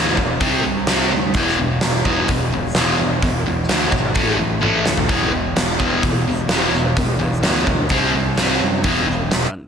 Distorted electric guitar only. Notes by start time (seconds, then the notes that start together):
Already playing: E2 B2 E3
0.18 E2 B2
0.40 C3 G3 C4
0.64 C3 G3
0.88 C3 G3 C4
1.13 C3 G3
1.36 E2 B2 E3
1.60 E2 B2
1.83 E2 B2
2.06 E2 B2 E3
2.30 E2 B2
2.53 E2 B2
2.76 E2 B2 E3
3.00 E2 B2
3.23 E2 B2
3.46 E2 B2
3.69 E2 B2 E3
3.92 E2 B2
4.15 A2 E3 A3
4.37 A2 E3
4.61 A2 E3 A3
4.85 A2 E3
5.09 E2 B2 E3
5.32 E2 B2
5.56 E2 B2
5.79 E2 B2 E3
6.03 E2 B2
6.28 E2 B2
6.51 E2 B2 E3
6.74 E2 B2
6.97 E2 B2
7.19 E2 B2
7.43 E2 B2 E3
7.67 E2 B2
7.91 C3 G3 C4
8.15 C3 G3
8.37 C3 G3 C4
8.61 C3 G3
8.84 E2 B2 E3
9.08 E2 B2
9.31 E2 B2